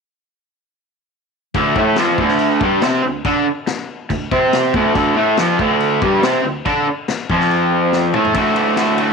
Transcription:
1.54 D2 D3, kick, crash
1.76 A2 A3, kick
1.96 F2 F3, snare, crash
2.18 D2 D3, kick
2.28 snare
2.39 crash
2.61 G2 G3, kick
2.82 C3 C4, snare, crash
3.04 D2
3.25 D3 D4, kick, crash
3.47 muted overdriven electric guitar stroke
3.67 muted overdriven electric guitar stroke, snare, crash
4.10 D2, kick, crash
4.31 C3 C4, kick
4.53 snare, crash
4.74 D2 D3, kick
4.94 D2 D3, kick, crash
5.16 A2 A3
5.37 F2 F3, snare, crash
5.59 D2 D3, kick
5.80 crash
6.02 G2 G3, kick
6.23 C3 C4, snare, crash
6.44 D2
6.66 D3 D4, kick, crash
6.87 muted overdriven electric guitar stroke
7.08 muted overdriven electric guitar stroke, snare, crash
7.30 F2 F3, kick
7.40 snare
7.51 crash
7.92 snare
8.14 A2 A3, mid tom
8.25 floor tom
8.33 D2 A2 D3 A3, kick, ride
8.38 F#4
8.55 A3 F#4, ride
8.60 D3
8.76 A2 D3 A3, snare, ride
8.81 F#4
8.98 A3 F#4, ride
9.02 D3

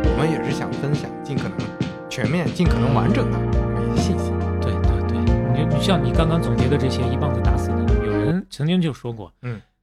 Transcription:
Already playing: D#4 A#4 C5 F5 G5
0.04 F3 A#3 D4 A#4, kick, snare, crash
0.49 snare
0.71 snare
0.93 snare
1.37 snare
1.58 snare
1.80 snare
2.24 snare
2.46 snare
2.65 A#1 G#3 A#3 D4, kick, crash
2.89 F4
3.09 D5, closed hi-hat
3.34 F4
3.53 D5, kick, closed hi-hat
3.76 A#3
3.96 F2 F4, snare, closed hi-hat
4.19 D5
4.40 F4, closed hi-hat
4.61 D5
4.84 F4, kick, closed hi-hat
5.06 A#3
5.27 A#1 F3, kick, closed hi-hat
5.49 F4
5.71 D5, closed hi-hat
5.93 F4
6.14 D5, kick, closed hi-hat
6.37 A#3
6.58 F2 F4, snare, closed hi-hat
6.82 D5
7.02 F4, closed hi-hat
7.25 D5
7.45 F4, kick, closed hi-hat
7.68 A#3
7.87 G#1 G#3 C4 G4, kick, closed hi-hat
8.12 D#4

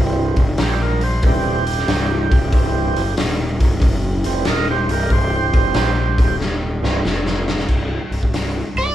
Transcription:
Already playing: C1 E3 G3 C4
0.36 F1, kick, open hi-hat
0.58 A#1, snare, open hi-hat
0.62 G4
0.82 A#4
1.01 C5, open hi-hat
1.23 D#1 E3 G3 C4, kick, open hi-hat
1.27 G4
1.67 open hi-hat
1.79 snare
1.88 C1, snare, open hi-hat
2.31 C1, kick, open hi-hat
2.52 C1 E3 G3 C4, kick, open hi-hat
2.96 F#1, open hi-hat
3.17 D#1, snare, open hi-hat
3.60 C1, kick, open hi-hat
3.81 F#1, kick, open hi-hat
4.24 F1 E3 G3 C4, open hi-hat
4.45 D#1 A#4 D5, snare, open hi-hat
4.49 D#5
4.70 G4 C5
4.89 C1 G4 A#4, open hi-hat
5.10 C1 G4 C5, kick, open hi-hat
5.53 F1 E3 G3 C4, kick, open hi-hat
5.74 A#1, snare, open hi-hat
6.18 D#1, kick, open hi-hat
6.40 snare
6.82 C1 E3 G3 C4, snare
7.04 F1, snare
7.26 snare
7.48 snare
7.59 snare
7.68 C1, kick, crash
8.11 C1, open hi-hat
8.23 kick
8.32 C1, snare, open hi-hat
8.76 C1 D5, open hi-hat

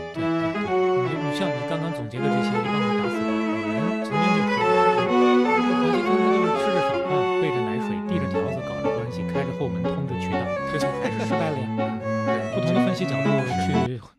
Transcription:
Already playing: G#4 D5
0.17 E3 E4 E5
0.55 G#3 G#4 G#5
0.67 F#3 F#4 F#5
1.05 E3 E4 E5
1.17 D3 D4 D5
2.16 G#3 F4 G#4 F5
2.30 B4
2.42 G#4
2.54 A4 B4 A5
2.66 G#3 G#4 G#5
2.79 B4
2.91 G#4
3.03 F4 B4 F5
3.14 A3 E4 E5
3.28 C#5
3.40 E5
3.52 C#5
3.64 A3 E5
3.77 C#5
3.89 E5
4.02 C#5
4.12 G#3 G#4 B4 G#5
4.27 C#5
4.38 B4
4.49 B4 C#5 B5
4.60 F#3 A4 A5
4.74 C#5
4.86 A4
4.98 G#4 C#5 G#5
5.08 B3 F#4 B4 F#5
5.21 D5
5.33 B4
5.45 A4 D5 A5
5.57 B3 G#4 B4 G#5
5.70 C#5
5.81 B4
5.93 F4 C#5 F5
6.06 A3 F#4 C#5 F#5
6.30 D5
6.43 A4 A5
6.55 C#4 G#4 F5 G#5
6.81 G#5
6.93 F4 F5
7.05 F#3 F#4 F#5 A5
7.58 A3
7.83 G#3
8.08 F#2 C#5
8.34 C#4 A4
8.47 E5
8.58 C#2 D5
8.84 C#4 A4
8.98 C#5
9.08 F2 B4
9.34 C#4 G#4
9.58 F2
9.84 C#4 G#4
10.07 F#2 A4
10.32 C#4 F#4
10.46 D5
10.56 C#2 C#5
10.81 C#4 F#4
10.94 B4
11.05 A2 A4
11.30 C#4 F#4
11.53 A2
11.78 C#4 F#4
12.01 A2 C#5
12.27 C#4 F#4
12.40 E5
12.51 B2 D#5
12.76 B3 F#4
12.89 C#5
13.00 C#3 E5
13.25 G#3 E4
13.38 G#5
13.49 F#2 F#5
13.73 A3 E4

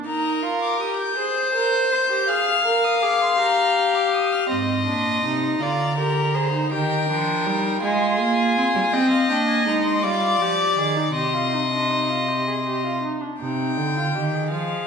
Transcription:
0.06 D#4 A#4 A#5
0.42 F4
0.62 D6
0.80 G4 D#6
0.98 G6
1.17 G#4 C5
1.54 A#4
1.91 C5
2.10 G4
2.29 G#4 F5 F6
2.65 A#4
2.84 D#6
3.01 G#4 D6
3.22 C6
3.38 G4 A#5
3.95 D6
4.13 D#6
4.32 F6
4.49 G#2 C4 D#5 C6
4.86 A#2 D4
5.24 C3 D#4
5.60 D3 F4 D5 A#5
5.97 G4 A#4
6.34 G#4 C5
6.53 D#4
6.71 D#3 G4 A#4 G5
7.09 F3 D4
7.46 G3 D#4
7.82 G#3 F4 G#4 G#5
8.19 A#3
8.57 C4
8.75 G3
8.92 C4 D#5 G5
9.11 F5
9.29 A#3 D4 G5
9.48 G#5
9.66 G#3 D#4 A#5
9.85 C6
10.02 G3 F4 D5 D6
10.40 F3 G4
10.78 D#3 G#4
10.96 D#4
11.14 C3 G4 D#5 C6
11.33 F4
11.52 D#4
11.72 D4
11.90 D#4
12.09 F4
12.28 G4
12.47 G#4
12.66 G4
12.84 F4
13.02 D#4
13.21 D4
13.41 C3 D#4 G5
13.77 D3
13.96 F4
14.15 D#3 G4
14.34 G#4
14.52 F3 F5

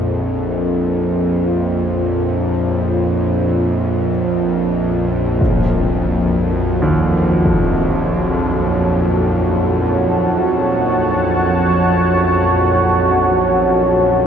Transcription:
Already playing: A#1 F2 A#3 D#4 F4 C5 C#5
5.41 F#4, impact
6.25 A5
6.74 C#5
6.82 D#2
7.45 impact
7.68 F#5

